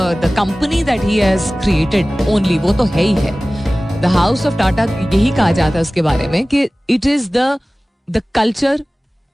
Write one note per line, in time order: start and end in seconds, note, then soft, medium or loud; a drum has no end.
0.00 0.19 B1 medium
0.00 0.13 B2 medium
0.00 0.14 F#3 medium
0.00 0.12 B3 medium
0.00 0.14 B3 medium
0.00 0.13 D#4 medium
0.00 0.13 D#4 loud
0.00 0.12 F#4 medium
0.00 0.13 F#4 medium
0.00 0.13 B4 medium
0.00 floor tom medium
0.00 tambourine soft
0.12 0.45 B3 medium
0.12 0.48 B3 soft
0.12 0.45 D#4 medium
0.12 0.48 D#4 soft
0.12 0.45 F#4 medium
0.12 0.48 F#4 medium
0.12 0.46 B4 medium
0.12 tambourine soft
0.24 0.44 B1 medium
0.24 kick loud
0.24 snare loud
0.24 closed hi-hat medium
0.24 tambourine medium
0.48 0.68 B1 medium
0.48 0.95 F#3 medium
0.48 0.93 B3 medium
0.48 0.96 B3 medium
0.48 0.93 D#4 medium
0.48 0.97 D#4 medium
0.48 0.94 F#4 medium
0.48 0.98 F#4 medium
0.48 0.94 B4 medium
0.48 closed hi-hat medium
0.48 tambourine soft
0.72 0.93 B1 medium
0.72 kick loud
0.72 closed hi-hat loud
0.72 tambourine medium
0.97 1.17 B1 medium
0.97 1.20 F#3 medium
0.97 1.31 B3 medium
0.97 1.21 B3 medium
0.97 1.31 D#4 medium
0.97 1.22 D#4 medium
0.97 1.32 F#4 medium
0.97 1.22 F#4 medium
0.97 1.32 B4 loud
0.97 closed hi-hat medium
0.97 floor tom medium
0.97 tambourine medium
1.21 1.41 B1 medium
1.21 1.35 F#3 medium
1.21 1.35 B3 medium
1.21 1.33 D#4 medium
1.21 1.33 F#4 medium
1.21 1.44 B5 medium
1.21 kick medium
1.21 snare medium
1.21 closed hi-hat medium
1.21 tambourine loud
1.34 1.67 B3 medium
1.34 1.70 B3 soft
1.34 1.70 D#4 soft
1.34 1.67 D#4 medium
1.34 1.70 F#4 medium
1.34 1.67 F#4 medium
1.34 1.68 B4 medium
1.34 floor tom medium
1.45 1.66 B1 medium
1.45 1.69 F#5 medium
1.45 closed hi-hat medium
1.45 floor tom medium
1.45 tambourine soft
1.60 tambourine soft
1.70 1.90 C#2 loud
1.70 2.40 G#2 medium
1.70 2.08 C#3 medium
1.70 2.08 E3 medium
1.70 2.09 G#3 medium
1.70 2.05 C#4 medium
1.70 2.09 C#4 medium
1.70 2.05 E4 medium
1.70 2.07 E4 loud
1.70 2.05 G#4 medium
1.70 2.05 C#5 medium
1.70 kick medium
1.70 closed hi-hat medium
1.70 tambourine soft
1.94 2.15 C#2 medium
1.94 closed hi-hat medium
1.94 floor tom medium
1.94 tambourine soft
2.08 2.43 G#3 soft
2.08 2.41 C#4 medium
2.08 2.43 C#4 soft
2.08 2.44 E4 medium
2.08 2.41 E4 medium
2.08 2.41 G#4 medium
2.08 2.42 C#5 loud
2.08 tambourine soft
2.19 2.39 C#2 medium
2.19 kick loud
2.19 snare loud
2.19 closed hi-hat medium
2.19 tambourine medium
2.43 2.64 C#2 medium
2.43 2.91 E3 medium
2.43 2.91 G#3 medium
2.43 2.89 C#4 medium
2.43 2.93 C#4 medium
2.43 2.89 E4 medium
2.43 2.93 E4 medium
2.43 2.89 G#4 medium
2.43 2.89 B4 medium
2.43 closed hi-hat medium
2.43 tambourine soft
2.58 tambourine soft
2.68 2.88 C#2 medium
2.68 kick loud
2.68 closed hi-hat medium
2.68 tambourine soft
2.83 tambourine soft
2.91 3.13 C#2 medium
2.91 3.15 E3 medium
2.91 3.15 G#3 medium
2.91 3.27 C#4 medium
2.91 3.16 C#4 medium
2.91 3.17 E4 medium
2.91 3.17 G#4 medium
2.91 3.17 C#5 medium
2.91 closed hi-hat medium
2.91 floor tom medium
2.91 tambourine medium
3.16 3.37 C#2 medium
3.16 3.30 E3 medium
3.16 3.30 G#3 medium
3.16 3.31 C#4 medium
3.16 3.40 D#4 medium
3.16 3.29 E4 medium
3.16 3.40 B4 medium
3.16 kick loud
3.16 snare loud
3.16 closed hi-hat medium
3.16 tambourine medium
3.30 3.66 G#3 soft
3.30 3.65 C#4 soft
3.30 3.66 E4 medium
3.30 floor tom medium
3.41 3.62 C#2 medium
3.41 3.88 G#4 medium
3.41 3.88 E5 medium
3.41 closed hi-hat medium
3.41 floor tom medium
3.41 tambourine soft
3.55 tambourine soft
3.65 3.85 A1 loud
3.65 4.03 A2 loud
3.65 4.04 E3 medium
3.65 4.04 A3 medium
3.65 4.00 C#4 medium
3.65 4.04 C#4 medium
3.65 4.02 E4 medium
3.65 4.01 E4 medium
3.65 4.01 A4 medium
3.65 4.01 C#5 medium
3.65 kick loud
3.65 closed hi-hat medium
3.65 tambourine soft
3.89 4.10 A1 medium
3.89 closed hi-hat medium
3.89 floor tom medium
3.89 tambourine soft
4.03 4.38 A3 medium
4.03 4.36 C#4 medium
4.03 4.39 C#4 soft
4.03 4.39 E4 medium
4.03 4.36 E4 medium
4.03 4.36 A4 medium
4.03 4.36 C#5 medium
4.03 tambourine soft
4.14 4.34 A1 medium
4.14 kick loud
4.14 snare loud
4.14 closed hi-hat medium
4.14 tambourine medium
4.39 4.59 A1 medium
4.39 4.86 E3 medium
4.39 4.86 A3 medium
4.39 4.84 C#4 medium
4.39 4.87 C#4 medium
4.39 4.84 E4 medium
4.39 4.88 E4 medium
4.39 4.84 A4 medium
4.39 4.84 C#5 medium
4.39 closed hi-hat medium
4.39 tambourine soft
4.52 tambourine soft
4.62 4.83 A1 medium
4.62 kick loud
4.62 closed hi-hat loud
4.62 tambourine soft
4.78 tambourine soft
4.86 5.07 A1 medium
4.86 5.10 E3 medium
4.86 5.11 A3 medium
4.86 5.22 C#4 medium
4.86 5.11 C#4 medium
4.86 5.22 E4 medium
4.86 5.12 E4 medium
4.86 5.22 A4 medium
4.86 5.22 E5 loud
4.86 closed hi-hat medium
4.86 floor tom medium
4.86 tambourine medium
5.11 5.32 A1 medium
5.11 5.25 E3 medium
5.11 5.26 A3 medium
5.11 5.25 C#4 medium
5.11 5.24 E4 medium
5.11 kick loud
5.11 snare medium
5.11 tambourine loud
5.25 5.60 A3 soft
5.25 5.58 C#4 medium
5.25 5.61 C#4 soft
5.25 5.60 E4 medium
5.25 5.58 E4 medium
5.25 5.58 A4 medium
5.25 5.58 C#5 medium
5.36 5.56 A1 loud
5.36 mid tom medium
5.36 tambourine soft
5.49 floor tom medium
5.49 tambourine soft
5.59 5.75 E1 medium
5.59 5.76 E2 medium
5.59 5.75 E2 medium
5.59 5.76 B2 medium
5.59 5.76 E3 medium
5.59 5.76 G#3 medium
5.59 5.76 B3 medium
5.59 5.77 B3 medium
5.59 5.76 E4 medium
5.59 5.77 E4 medium
5.59 5.76 G#4 medium
5.59 5.76 B4 medium
5.59 kick medium
5.59 snare medium
5.59 tambourine medium
6.08 6.32 E1 medium
6.08 6.29 E2 medium
6.08 6.32 E2 medium
6.08 6.30 B2 medium
6.08 6.30 E3 medium
6.08 6.30 G#3 medium
6.08 6.32 B3 medium
6.08 6.30 B3 medium
6.08 6.32 E4 medium
6.08 6.30 E4 medium
6.08 6.32 G#4 medium
6.08 6.32 B4 medium
6.08 kick medium
6.08 crash medium
6.08 tambourine medium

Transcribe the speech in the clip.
the company that he has created only वो तो है ही है। द हाउस ऑफ़ टाटा यही कहा जाता है उसके बारे में कि it is the the culture